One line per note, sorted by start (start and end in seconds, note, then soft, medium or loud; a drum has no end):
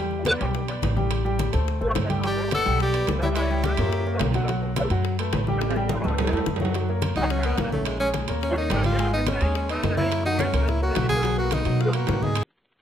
0.00 0.35 E2 medium
0.00 0.22 G3 medium
0.00 0.22 G4 medium
0.00 0.22 G5 medium
0.11 high conga soft
0.25 0.38 B3 medium
0.25 0.39 B4 medium
0.25 0.39 D5 medium
0.25 high bongo medium
0.25 high conga medium
0.25 high timbale medium
0.25 low timbale medium
0.40 0.80 B1 medium
0.40 0.64 G3 medium
0.40 0.64 G4 medium
0.40 0.64 G5 medium
0.40 high timbale medium
0.55 high bongo medium
0.55 high conga soft
0.68 0.92 B3 medium
0.68 0.92 B4 medium
0.68 0.92 D5 medium
0.68 high conga soft
0.68 high timbale medium
0.82 1.48 A1 medium
0.82 high bongo medium
0.82 low bongo medium
0.82 high conga medium
0.82 high timbale medium
0.82 low timbale medium
0.96 1.20 G3 medium
0.96 1.20 G4 medium
0.96 1.20 G5 medium
0.96 high conga medium
1.11 high bongo medium
1.11 high conga soft
1.11 high timbale medium
1.25 1.48 G3 medium
1.25 1.48 G4 medium
1.25 1.48 G5 medium
1.25 high bongo soft
1.25 high conga soft
1.39 high bongo medium
1.39 high conga medium
1.39 high timbale medium
1.39 low timbale medium
1.52 1.80 D2 loud
1.52 1.76 A3 medium
1.52 1.76 A4 medium
1.52 1.76 C5 medium
1.52 high bongo soft
1.52 high conga soft
1.52 low conga medium
1.52 high timbale medium
1.68 high bongo medium
1.68 high conga soft
1.81 1.95 A1 medium
1.81 2.04 A3 medium
1.81 2.04 A4 medium
1.81 2.04 C5 medium
1.81 high bongo soft
1.81 high conga soft
1.95 2.61 G1 medium
1.95 high bongo medium
1.95 low bongo medium
1.95 high conga medium
1.95 high timbale medium
1.95 low timbale medium
2.09 2.21 G3 medium
2.09 2.21 G4 medium
2.09 2.21 G5 medium
2.09 high conga medium
2.09 high timbale medium
2.24 2.47 G3 medium
2.24 2.47 G4 medium
2.24 2.51 G4 loud
2.24 2.51 D5 medium
2.24 2.47 G5 medium
2.24 high bongo medium
2.24 high timbale medium
2.38 high conga soft
2.51 2.63 B3 medium
2.51 2.79 A4 loud
2.51 2.63 B4 medium
2.51 2.64 D5 medium
2.51 2.79 F#5 medium
2.51 high bongo medium
2.51 high conga loud
2.51 high timbale loud
2.51 low timbale medium
2.65 3.05 B1 loud
2.65 2.89 G3 medium
2.65 2.89 G4 medium
2.65 2.89 G5 medium
2.65 high timbale medium
2.80 3.07 G4 loud
2.80 3.07 D5 medium
2.80 high bongo medium
2.80 high conga soft
2.94 3.17 B3 medium
2.94 3.17 B4 medium
2.94 3.17 D5 medium
2.94 high conga soft
2.94 high timbale medium
3.07 3.73 C#2 medium
3.07 high bongo medium
3.07 low bongo medium
3.07 high conga medium
3.07 high timbale medium
3.07 low timbale medium
3.22 3.45 G3 medium
3.22 3.29 E4 medium
3.22 3.45 G4 medium
3.22 3.29 C#5 medium
3.22 3.46 G5 medium
3.22 high conga medium
3.36 3.65 E4 medium
3.36 3.65 C#5 medium
3.36 high bongo medium
3.36 high conga soft
3.36 high timbale medium
3.50 3.74 G3 medium
3.50 3.74 G4 medium
3.50 3.74 G5 medium
3.50 high bongo soft
3.50 high conga soft
3.64 4.21 G4 medium
3.64 4.20 E5 medium
3.64 high bongo medium
3.64 high conga medium
3.64 high timbale medium
3.64 low timbale medium
3.77 4.18 F#2 medium
3.77 4.02 A#3 medium
3.77 4.02 A#4 medium
3.77 4.02 C#5 medium
3.77 high bongo soft
3.77 high conga soft
3.77 low conga medium
3.77 high timbale medium
3.92 high bongo medium
3.92 high conga soft
4.06 4.30 A#3 medium
4.06 4.30 A#4 medium
4.06 4.30 C#5 medium
4.06 high bongo soft
4.06 high conga soft
4.19 4.85 B1 medium
4.19 high bongo medium
4.19 low bongo medium
4.19 high conga medium
4.19 high timbale medium
4.19 low timbale medium
4.34 4.46 F#3 medium
4.34 4.47 F#4 medium
4.34 4.47 F#5 medium
4.34 high conga medium
4.34 high timbale medium
4.48 4.72 F#3 medium
4.48 4.72 F#4 medium
4.48 4.72 F#5 medium
4.48 high bongo medium
4.48 high timbale medium
4.62 high conga soft
4.76 4.89 A3 medium
4.76 4.89 A4 medium
4.76 4.89 B4 medium
4.76 high bongo medium
4.76 high conga medium
4.76 high timbale loud
4.76 low timbale medium
4.90 5.30 F#2 medium
4.90 5.14 F#3 medium
4.90 5.14 F#4 medium
4.90 5.15 F#5 medium
4.90 high timbale medium
5.05 high bongo medium
5.05 high conga soft
5.19 5.43 A3 medium
5.19 5.43 A4 medium
5.19 5.43 B4 medium
5.19 high conga soft
5.19 high timbale medium
5.33 5.98 A1 medium
5.33 high bongo medium
5.33 low bongo medium
5.33 high conga medium
5.33 high timbale medium
5.33 low timbale medium
5.47 5.71 G3 medium
5.47 5.71 G4 medium
5.47 5.71 G5 medium
5.47 high conga medium
5.61 high bongo medium
5.61 high conga soft
5.61 high timbale medium
5.71 high timbale medium
5.75 5.99 G3 medium
5.75 5.99 G4 medium
5.75 5.99 G5 medium
5.75 high bongo soft
5.75 high conga soft
5.89 high bongo medium
5.89 high conga loud
5.89 low timbale medium
6.04 6.30 C#2 medium
6.04 6.27 A3 medium
6.04 6.28 A4 medium
6.04 6.28 B4 medium
6.04 high bongo soft
6.04 high conga soft
6.04 low conga medium
6.08 low timbale medium
6.18 high bongo medium
6.18 high conga soft
6.18 low conga medium
6.18 low timbale medium
6.27 low timbale medium
6.32 6.45 E2 medium
6.32 6.56 A3 medium
6.32 6.55 A4 medium
6.32 6.56 B4 medium
6.32 high bongo soft
6.32 high conga soft
6.37 low timbale medium
6.46 7.11 F#2 medium
6.46 high bongo medium
6.46 low bongo medium
6.46 high conga medium
6.56 high conga medium
6.56 low timbale medium
6.61 6.72 F#3 medium
6.61 6.72 F#4 medium
6.61 6.73 F#5 medium
6.61 low timbale medium
6.74 6.86 F#3 medium
6.74 6.86 F#4 medium
6.74 6.86 F#5 medium
6.74 high bongo medium
6.74 high conga soft
6.74 high timbale medium
6.89 7.12 A#3 medium
6.89 7.12 A#4 medium
6.89 7.12 C#5 medium
6.89 high conga soft
7.02 high bongo medium
7.02 high conga medium
7.02 high timbale loud
7.02 low timbale medium
7.16 7.55 C#2 medium
7.16 7.40 F#3 medium
7.16 7.32 D#4 medium
7.16 7.40 F#4 medium
7.16 7.40 F#5 medium
7.16 high timbale medium
7.30 7.47 C#4 medium
7.30 high bongo medium
7.30 high conga soft
7.43 7.56 A#3 medium
7.43 7.62 B3 medium
7.43 7.56 A#4 medium
7.43 7.56 C#5 medium
7.43 high conga soft
7.43 high timbale medium
7.58 8.23 A#1 medium
7.58 7.70 A#3 medium
7.58 7.72 A#3 medium
7.58 7.71 A#4 medium
7.58 7.70 C#5 medium
7.58 high bongo medium
7.58 low bongo medium
7.58 high conga medium
7.58 high timbale medium
7.58 low timbale medium
7.72 7.87 A3 medium
7.72 7.96 C#4 medium
7.72 7.96 C#5 medium
7.72 7.96 E5 medium
7.72 high conga medium
7.85 7.99 G#3 medium
7.85 high bongo medium
7.85 high conga soft
7.85 high timbale medium
8.00 8.23 G#3 medium
8.00 8.09 C#4 loud
8.00 8.24 G#4 medium
8.00 8.24 G#5 medium
8.00 high bongo soft
8.00 high conga soft
8.14 high bongo medium
8.14 high conga medium
8.14 high timbale medium
8.14 low timbale medium
8.28 8.68 D#2 medium
8.28 8.52 A#3 medium
8.28 8.52 A#4 medium
8.28 8.52 C#5 medium
8.28 high bongo soft
8.28 high conga soft
8.28 low conga medium
8.28 high timbale medium
8.42 8.56 C#4 medium
8.42 high bongo medium
8.42 high conga soft
8.56 8.69 A#3 medium
8.56 8.83 D#4 medium
8.56 8.69 A#4 medium
8.56 8.69 C#5 medium
8.56 high bongo soft
8.56 high conga soft
8.70 9.36 G#1 medium
8.70 8.94 G3 medium
8.70 8.94 G4 medium
8.70 8.94 G5 medium
8.70 high bongo medium
8.70 low bongo medium
8.70 high conga medium
8.70 high timbale medium
8.70 low timbale medium
8.84 9.11 F4 medium
8.84 high conga medium
8.84 high timbale medium
8.99 9.10 G#3 medium
8.99 9.11 G#4 medium
8.99 9.11 G#5 medium
8.99 high bongo medium
8.99 high timbale medium
9.13 9.36 B3 medium
9.13 9.30 D#4 medium
9.13 9.36 B4 medium
9.13 9.37 D#5 medium
9.27 9.56 C#4 medium
9.27 high bongo medium
9.27 high conga medium
9.27 high timbale medium
9.27 low timbale medium
9.41 9.81 D#2 medium
9.41 9.64 G#3 medium
9.41 9.65 G#4 medium
9.41 9.65 G#5 medium
9.41 high timbale medium
9.55 9.69 C#4 medium
9.55 high bongo medium
9.55 high conga soft
9.69 9.81 B3 medium
9.69 9.96 D#4 medium
9.69 9.81 B4 medium
9.69 9.81 D#5 medium
9.69 high conga soft
9.69 high timbale medium
9.83 10.48 F#2 medium
9.83 9.95 B3 medium
9.83 9.95 B4 medium
9.83 9.95 D#5 medium
9.83 high bongo medium
9.83 low bongo medium
9.83 high conga medium
9.83 high timbale medium
9.83 low timbale medium
9.97 10.20 A#3 medium
9.97 10.24 E4 loud
9.97 10.20 A#4 medium
9.97 10.21 C#5 medium
9.97 high conga medium
10.11 high bongo medium
10.11 high conga soft
10.11 high timbale medium
10.25 10.49 F#3 medium
10.25 10.41 D#4 loud
10.25 10.49 F#4 medium
10.25 10.49 F#5 medium
10.25 high bongo soft
10.25 high conga soft
10.39 10.70 C#4 medium
10.39 high bongo medium
10.39 high conga medium
10.39 high timbale medium
10.39 low timbale medium
10.53 10.93 C#2 medium
10.53 10.77 A#3 medium
10.53 10.77 A#4 medium
10.53 10.77 C#5 medium
10.53 high bongo soft
10.53 high conga soft
10.53 low conga medium
10.53 high timbale medium
10.68 10.82 E4 medium
10.68 high bongo medium
10.68 high conga soft
10.68 low conga medium
10.82 10.94 A#3 medium
10.82 11.08 F#4 medium
10.82 10.94 A#4 medium
10.82 10.94 C#5 medium
10.82 high bongo soft
10.82 high conga soft
10.95 11.60 B1 medium
10.95 11.19 F#3 medium
10.95 11.19 F#4 medium
10.95 11.19 F#5 medium
10.95 high bongo medium
10.95 low bongo medium
10.95 high conga medium
10.95 high timbale medium
10.95 low timbale medium
11.09 11.36 G#4 loud
11.09 high conga medium
11.09 high timbale medium
11.23 11.35 F#3 medium
11.23 11.35 F#4 medium
11.23 11.35 F#5 medium
11.23 high bongo medium
11.23 high conga soft
11.23 high timbale medium
11.37 11.61 A#3 medium
11.37 11.55 F#4 medium
11.37 11.61 A#4 medium
11.37 11.61 B4 medium
11.37 high conga soft
11.51 11.83 D#4 medium
11.51 high bongo medium
11.51 high conga medium
11.51 high timbale loud
11.51 low timbale medium
11.65 12.05 B2 loud
11.65 11.89 F#3 medium
11.65 11.89 F#4 medium
11.65 11.89 F#5 medium
11.65 high timbale medium
11.81 11.96 F4 medium
11.81 high bongo medium
11.93 12.06 A#3 medium
11.93 12.24 F#4 medium
11.93 12.06 A#4 medium
11.93 12.06 B4 medium
11.93 high conga soft
11.93 high timbale medium
12.07 12.43 G#2 medium
12.07 12.20 A#3 medium
12.07 12.20 A#4 medium
12.07 12.20 B4 medium
12.07 high bongo medium
12.07 low bongo medium
12.07 high conga medium
12.07 high timbale medium
12.07 low timbale medium
12.23 12.43 B3 medium
12.23 12.43 G#4 loud
12.23 12.43 B4 medium
12.23 12.43 D#5 medium
12.23 high conga medium
12.35 high bongo medium
12.35 high conga soft
12.35 high timbale medium